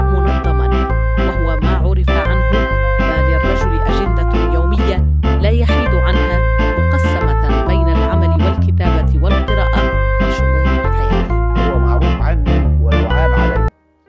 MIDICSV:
0, 0, Header, 1, 5, 480
1, 0, Start_track
1, 0, Key_signature, 0, "major"
1, 0, Tempo, 452148
1, 1911, Time_signature, 4, 2, 24, 8
1, 14527, End_track
2, 0, Start_track
2, 0, Title_t, "Tonewheel organ"
2, 0, Program_c, 0, 16
2, 0, Note_on_c, 0, 67, 92
2, 458, Note_off_c, 0, 67, 0
2, 471, Note_on_c, 0, 67, 75
2, 954, Note_on_c, 0, 72, 64
2, 965, Note_off_c, 0, 67, 0
2, 1684, Note_off_c, 0, 72, 0
2, 2205, Note_on_c, 0, 74, 100
2, 2392, Note_on_c, 0, 72, 85
2, 2396, Note_off_c, 0, 74, 0
2, 2675, Note_off_c, 0, 72, 0
2, 2688, Note_on_c, 0, 72, 125
2, 3832, Note_on_c, 0, 69, 104
2, 3865, Note_off_c, 0, 72, 0
2, 4128, Note_on_c, 0, 67, 93
2, 4134, Note_off_c, 0, 69, 0
2, 4298, Note_off_c, 0, 67, 0
2, 4310, Note_on_c, 0, 65, 78
2, 5040, Note_off_c, 0, 65, 0
2, 6038, Note_on_c, 0, 74, 105
2, 6221, Note_on_c, 0, 72, 95
2, 6231, Note_off_c, 0, 74, 0
2, 6496, Note_off_c, 0, 72, 0
2, 6509, Note_on_c, 0, 72, 105
2, 7656, Note_on_c, 0, 69, 106
2, 7694, Note_off_c, 0, 72, 0
2, 7952, Note_on_c, 0, 67, 85
2, 7963, Note_off_c, 0, 69, 0
2, 8137, Note_on_c, 0, 64, 82
2, 8147, Note_off_c, 0, 67, 0
2, 8872, Note_off_c, 0, 64, 0
2, 9880, Note_on_c, 0, 74, 96
2, 9963, Note_off_c, 0, 74, 0
2, 10066, Note_on_c, 0, 72, 100
2, 10359, Note_off_c, 0, 72, 0
2, 10372, Note_on_c, 0, 72, 102
2, 11514, Note_on_c, 0, 69, 99
2, 11546, Note_off_c, 0, 72, 0
2, 11811, Note_on_c, 0, 67, 85
2, 11813, Note_off_c, 0, 69, 0
2, 11892, Note_off_c, 0, 67, 0
2, 11996, Note_on_c, 0, 65, 67
2, 12723, Note_off_c, 0, 65, 0
2, 13715, Note_on_c, 0, 74, 107
2, 13800, Note_off_c, 0, 74, 0
2, 13912, Note_on_c, 0, 71, 94
2, 14394, Note_on_c, 0, 69, 79
2, 14404, Note_off_c, 0, 71, 0
2, 14527, Note_off_c, 0, 69, 0
2, 14527, End_track
3, 0, Start_track
3, 0, Title_t, "Clean electric guitar"
3, 0, Program_c, 1, 27
3, 283, Note_on_c, 1, 55, 85
3, 293, Note_on_c, 1, 60, 100
3, 296, Note_on_c, 1, 64, 95
3, 305, Note_on_c, 1, 67, 102
3, 376, Note_off_c, 1, 55, 0
3, 380, Note_off_c, 1, 60, 0
3, 382, Note_off_c, 1, 64, 0
3, 387, Note_off_c, 1, 67, 0
3, 761, Note_on_c, 1, 55, 81
3, 770, Note_on_c, 1, 60, 76
3, 777, Note_on_c, 1, 64, 83
3, 784, Note_on_c, 1, 67, 81
3, 855, Note_off_c, 1, 55, 0
3, 859, Note_off_c, 1, 60, 0
3, 863, Note_off_c, 1, 64, 0
3, 866, Note_off_c, 1, 67, 0
3, 1246, Note_on_c, 1, 55, 84
3, 1253, Note_on_c, 1, 60, 88
3, 1259, Note_on_c, 1, 64, 83
3, 1265, Note_on_c, 1, 67, 87
3, 1338, Note_off_c, 1, 55, 0
3, 1341, Note_off_c, 1, 60, 0
3, 1344, Note_off_c, 1, 64, 0
3, 1347, Note_off_c, 1, 67, 0
3, 1720, Note_on_c, 1, 55, 81
3, 1731, Note_on_c, 1, 60, 77
3, 1735, Note_on_c, 1, 64, 83
3, 1745, Note_on_c, 1, 67, 85
3, 1814, Note_off_c, 1, 55, 0
3, 1820, Note_off_c, 1, 60, 0
3, 1822, Note_off_c, 1, 64, 0
3, 1827, Note_off_c, 1, 67, 0
3, 2206, Note_on_c, 1, 55, 79
3, 2212, Note_on_c, 1, 60, 79
3, 2222, Note_on_c, 1, 64, 99
3, 2225, Note_on_c, 1, 67, 87
3, 2297, Note_off_c, 1, 55, 0
3, 2300, Note_off_c, 1, 60, 0
3, 2305, Note_off_c, 1, 64, 0
3, 2307, Note_off_c, 1, 67, 0
3, 2684, Note_on_c, 1, 55, 83
3, 2691, Note_on_c, 1, 60, 85
3, 2698, Note_on_c, 1, 64, 95
3, 2705, Note_on_c, 1, 67, 95
3, 2776, Note_off_c, 1, 55, 0
3, 2779, Note_off_c, 1, 60, 0
3, 2783, Note_off_c, 1, 64, 0
3, 2786, Note_off_c, 1, 67, 0
3, 3172, Note_on_c, 1, 55, 83
3, 3180, Note_on_c, 1, 60, 100
3, 3185, Note_on_c, 1, 64, 103
3, 3193, Note_on_c, 1, 67, 98
3, 3260, Note_off_c, 1, 55, 0
3, 3264, Note_off_c, 1, 60, 0
3, 3267, Note_off_c, 1, 64, 0
3, 3270, Note_off_c, 1, 67, 0
3, 3642, Note_on_c, 1, 55, 83
3, 3652, Note_on_c, 1, 60, 86
3, 3657, Note_on_c, 1, 64, 91
3, 3661, Note_on_c, 1, 67, 87
3, 3735, Note_off_c, 1, 55, 0
3, 3740, Note_off_c, 1, 60, 0
3, 3742, Note_off_c, 1, 64, 0
3, 3744, Note_off_c, 1, 67, 0
3, 4123, Note_on_c, 1, 57, 84
3, 4131, Note_on_c, 1, 60, 90
3, 4134, Note_on_c, 1, 65, 79
3, 4145, Note_on_c, 1, 69, 93
3, 4215, Note_off_c, 1, 57, 0
3, 4219, Note_off_c, 1, 60, 0
3, 4221, Note_off_c, 1, 65, 0
3, 4226, Note_off_c, 1, 69, 0
3, 4601, Note_on_c, 1, 57, 76
3, 4604, Note_on_c, 1, 60, 89
3, 4612, Note_on_c, 1, 65, 85
3, 4617, Note_on_c, 1, 69, 87
3, 4694, Note_off_c, 1, 57, 0
3, 4695, Note_off_c, 1, 60, 0
3, 4699, Note_off_c, 1, 65, 0
3, 4702, Note_off_c, 1, 69, 0
3, 5075, Note_on_c, 1, 57, 98
3, 5085, Note_on_c, 1, 60, 88
3, 5090, Note_on_c, 1, 65, 99
3, 5095, Note_on_c, 1, 69, 117
3, 5170, Note_off_c, 1, 57, 0
3, 5175, Note_off_c, 1, 60, 0
3, 5178, Note_off_c, 1, 65, 0
3, 5180, Note_off_c, 1, 69, 0
3, 5556, Note_on_c, 1, 57, 74
3, 5565, Note_on_c, 1, 60, 74
3, 5570, Note_on_c, 1, 65, 87
3, 5575, Note_on_c, 1, 69, 81
3, 5651, Note_off_c, 1, 57, 0
3, 5655, Note_off_c, 1, 60, 0
3, 5658, Note_off_c, 1, 65, 0
3, 5660, Note_off_c, 1, 69, 0
3, 6040, Note_on_c, 1, 57, 96
3, 6048, Note_on_c, 1, 62, 87
3, 6054, Note_on_c, 1, 65, 89
3, 6061, Note_on_c, 1, 69, 102
3, 6132, Note_off_c, 1, 57, 0
3, 6136, Note_off_c, 1, 62, 0
3, 6139, Note_off_c, 1, 65, 0
3, 6143, Note_off_c, 1, 69, 0
3, 6515, Note_on_c, 1, 57, 74
3, 6527, Note_on_c, 1, 62, 85
3, 6531, Note_on_c, 1, 65, 101
3, 6537, Note_on_c, 1, 69, 98
3, 6610, Note_off_c, 1, 57, 0
3, 6615, Note_off_c, 1, 62, 0
3, 6618, Note_off_c, 1, 65, 0
3, 6621, Note_off_c, 1, 69, 0
3, 6996, Note_on_c, 1, 57, 98
3, 7004, Note_on_c, 1, 62, 100
3, 7010, Note_on_c, 1, 65, 93
3, 7015, Note_on_c, 1, 69, 94
3, 7090, Note_off_c, 1, 57, 0
3, 7094, Note_off_c, 1, 62, 0
3, 7097, Note_off_c, 1, 65, 0
3, 7099, Note_off_c, 1, 69, 0
3, 7473, Note_on_c, 1, 57, 89
3, 7481, Note_on_c, 1, 62, 84
3, 7490, Note_on_c, 1, 65, 91
3, 7493, Note_on_c, 1, 69, 97
3, 7568, Note_off_c, 1, 57, 0
3, 7572, Note_off_c, 1, 62, 0
3, 7576, Note_off_c, 1, 65, 0
3, 7578, Note_off_c, 1, 69, 0
3, 7954, Note_on_c, 1, 57, 69
3, 7963, Note_on_c, 1, 60, 90
3, 7970, Note_on_c, 1, 64, 98
3, 7978, Note_on_c, 1, 69, 92
3, 8049, Note_off_c, 1, 57, 0
3, 8053, Note_off_c, 1, 60, 0
3, 8057, Note_off_c, 1, 64, 0
3, 8060, Note_off_c, 1, 69, 0
3, 8437, Note_on_c, 1, 57, 86
3, 8441, Note_on_c, 1, 60, 90
3, 8448, Note_on_c, 1, 64, 96
3, 8454, Note_on_c, 1, 69, 89
3, 8530, Note_off_c, 1, 57, 0
3, 8532, Note_off_c, 1, 60, 0
3, 8535, Note_off_c, 1, 64, 0
3, 8538, Note_off_c, 1, 69, 0
3, 8911, Note_on_c, 1, 57, 93
3, 8920, Note_on_c, 1, 60, 84
3, 8928, Note_on_c, 1, 64, 79
3, 8934, Note_on_c, 1, 69, 84
3, 9007, Note_off_c, 1, 57, 0
3, 9011, Note_off_c, 1, 60, 0
3, 9015, Note_off_c, 1, 64, 0
3, 9018, Note_off_c, 1, 69, 0
3, 9391, Note_on_c, 1, 57, 93
3, 9399, Note_on_c, 1, 60, 76
3, 9403, Note_on_c, 1, 64, 82
3, 9409, Note_on_c, 1, 69, 87
3, 9487, Note_off_c, 1, 57, 0
3, 9490, Note_off_c, 1, 60, 0
3, 9493, Note_off_c, 1, 64, 0
3, 9495, Note_off_c, 1, 69, 0
3, 9870, Note_on_c, 1, 55, 85
3, 9879, Note_on_c, 1, 60, 88
3, 9886, Note_on_c, 1, 64, 99
3, 9892, Note_on_c, 1, 67, 91
3, 9966, Note_off_c, 1, 55, 0
3, 9971, Note_off_c, 1, 60, 0
3, 9974, Note_off_c, 1, 64, 0
3, 9977, Note_off_c, 1, 67, 0
3, 10358, Note_on_c, 1, 55, 92
3, 10368, Note_on_c, 1, 60, 100
3, 10371, Note_on_c, 1, 64, 86
3, 10378, Note_on_c, 1, 67, 105
3, 10450, Note_off_c, 1, 55, 0
3, 10455, Note_off_c, 1, 60, 0
3, 10457, Note_off_c, 1, 64, 0
3, 10460, Note_off_c, 1, 67, 0
3, 10829, Note_on_c, 1, 55, 92
3, 10836, Note_on_c, 1, 60, 97
3, 10841, Note_on_c, 1, 64, 98
3, 10847, Note_on_c, 1, 67, 94
3, 10926, Note_off_c, 1, 55, 0
3, 10929, Note_off_c, 1, 60, 0
3, 10932, Note_off_c, 1, 64, 0
3, 10935, Note_off_c, 1, 67, 0
3, 11305, Note_on_c, 1, 55, 92
3, 11315, Note_on_c, 1, 60, 102
3, 11323, Note_on_c, 1, 64, 92
3, 11325, Note_on_c, 1, 67, 103
3, 11404, Note_off_c, 1, 55, 0
3, 11409, Note_off_c, 1, 60, 0
3, 11413, Note_off_c, 1, 64, 0
3, 11414, Note_off_c, 1, 67, 0
3, 11787, Note_on_c, 1, 53, 90
3, 11796, Note_on_c, 1, 57, 106
3, 11802, Note_on_c, 1, 60, 85
3, 11808, Note_on_c, 1, 65, 105
3, 11885, Note_off_c, 1, 53, 0
3, 11890, Note_off_c, 1, 57, 0
3, 11893, Note_off_c, 1, 60, 0
3, 11895, Note_off_c, 1, 65, 0
3, 12269, Note_on_c, 1, 53, 86
3, 12277, Note_on_c, 1, 57, 84
3, 12284, Note_on_c, 1, 60, 90
3, 12292, Note_on_c, 1, 65, 98
3, 12366, Note_off_c, 1, 53, 0
3, 12370, Note_off_c, 1, 57, 0
3, 12374, Note_off_c, 1, 60, 0
3, 12378, Note_off_c, 1, 65, 0
3, 12758, Note_on_c, 1, 53, 105
3, 12767, Note_on_c, 1, 57, 99
3, 12769, Note_on_c, 1, 60, 91
3, 12778, Note_on_c, 1, 65, 109
3, 12851, Note_off_c, 1, 53, 0
3, 12856, Note_off_c, 1, 57, 0
3, 12857, Note_off_c, 1, 60, 0
3, 12861, Note_off_c, 1, 65, 0
3, 13229, Note_on_c, 1, 53, 85
3, 13235, Note_on_c, 1, 57, 92
3, 13241, Note_on_c, 1, 60, 90
3, 13247, Note_on_c, 1, 65, 96
3, 13327, Note_off_c, 1, 53, 0
3, 13330, Note_off_c, 1, 57, 0
3, 13333, Note_off_c, 1, 60, 0
3, 13336, Note_off_c, 1, 65, 0
3, 13711, Note_on_c, 1, 53, 82
3, 13720, Note_on_c, 1, 57, 99
3, 13725, Note_on_c, 1, 62, 103
3, 13729, Note_on_c, 1, 65, 97
3, 13808, Note_off_c, 1, 53, 0
3, 13813, Note_off_c, 1, 57, 0
3, 13815, Note_off_c, 1, 62, 0
3, 13817, Note_off_c, 1, 65, 0
3, 14190, Note_on_c, 1, 53, 94
3, 14199, Note_on_c, 1, 57, 96
3, 14208, Note_on_c, 1, 62, 96
3, 14212, Note_on_c, 1, 65, 91
3, 14288, Note_off_c, 1, 53, 0
3, 14293, Note_off_c, 1, 57, 0
3, 14297, Note_off_c, 1, 62, 0
3, 14299, Note_off_c, 1, 65, 0
3, 14527, End_track
4, 0, Start_track
4, 0, Title_t, "FM bass"
4, 0, Program_c, 2, 39
4, 0, Note_on_c, 2, 36, 93
4, 396, Note_off_c, 2, 36, 0
4, 471, Note_on_c, 2, 35, 93
4, 879, Note_off_c, 2, 35, 0
4, 951, Note_on_c, 2, 33, 91
4, 1359, Note_off_c, 2, 33, 0
4, 1433, Note_on_c, 2, 31, 83
4, 1682, Note_off_c, 2, 31, 0
4, 1726, Note_on_c, 2, 35, 89
4, 1883, Note_off_c, 2, 35, 0
4, 1914, Note_on_c, 2, 36, 94
4, 2321, Note_off_c, 2, 36, 0
4, 2394, Note_on_c, 2, 33, 95
4, 2800, Note_off_c, 2, 33, 0
4, 2876, Note_on_c, 2, 31, 91
4, 3281, Note_off_c, 2, 31, 0
4, 3360, Note_on_c, 2, 36, 89
4, 3606, Note_off_c, 2, 36, 0
4, 3647, Note_on_c, 2, 28, 84
4, 3803, Note_off_c, 2, 28, 0
4, 3833, Note_on_c, 2, 29, 103
4, 4239, Note_off_c, 2, 29, 0
4, 4316, Note_on_c, 2, 33, 88
4, 4797, Note_on_c, 2, 36, 105
4, 4813, Note_off_c, 2, 33, 0
4, 5201, Note_off_c, 2, 36, 0
4, 5278, Note_on_c, 2, 38, 97
4, 5523, Note_off_c, 2, 38, 0
4, 5570, Note_on_c, 2, 37, 85
4, 5724, Note_off_c, 2, 37, 0
4, 5750, Note_on_c, 2, 38, 97
4, 6156, Note_off_c, 2, 38, 0
4, 6231, Note_on_c, 2, 35, 97
4, 6636, Note_off_c, 2, 35, 0
4, 6711, Note_on_c, 2, 33, 98
4, 7116, Note_off_c, 2, 33, 0
4, 7194, Note_on_c, 2, 40, 80
4, 7598, Note_off_c, 2, 40, 0
4, 7671, Note_on_c, 2, 33, 100
4, 8076, Note_off_c, 2, 33, 0
4, 8147, Note_on_c, 2, 36, 98
4, 8554, Note_off_c, 2, 36, 0
4, 8628, Note_on_c, 2, 40, 95
4, 9034, Note_off_c, 2, 40, 0
4, 9106, Note_on_c, 2, 41, 90
4, 9356, Note_off_c, 2, 41, 0
4, 9400, Note_on_c, 2, 35, 93
4, 9557, Note_off_c, 2, 35, 0
4, 9585, Note_on_c, 2, 36, 107
4, 9993, Note_off_c, 2, 36, 0
4, 10065, Note_on_c, 2, 33, 88
4, 10473, Note_off_c, 2, 33, 0
4, 10540, Note_on_c, 2, 31, 91
4, 10950, Note_off_c, 2, 31, 0
4, 11024, Note_on_c, 2, 36, 93
4, 11433, Note_off_c, 2, 36, 0
4, 11510, Note_on_c, 2, 29, 105
4, 11916, Note_off_c, 2, 29, 0
4, 11990, Note_on_c, 2, 33, 80
4, 12396, Note_off_c, 2, 33, 0
4, 12468, Note_on_c, 2, 36, 96
4, 12876, Note_off_c, 2, 36, 0
4, 12947, Note_on_c, 2, 33, 91
4, 13197, Note_off_c, 2, 33, 0
4, 13240, Note_on_c, 2, 37, 84
4, 13399, Note_off_c, 2, 37, 0
4, 13427, Note_on_c, 2, 38, 104
4, 13835, Note_off_c, 2, 38, 0
4, 13909, Note_on_c, 2, 35, 98
4, 14317, Note_off_c, 2, 35, 0
4, 14386, Note_on_c, 2, 33, 99
4, 14527, Note_off_c, 2, 33, 0
4, 14527, End_track
5, 0, Start_track
5, 0, Title_t, "Muted clean electric guitar strokes"
5, 8626, Note_on_c, 9, 29, 34
5, 8732, Note_off_c, 9, 29, 0
5, 14527, End_track
0, 0, End_of_file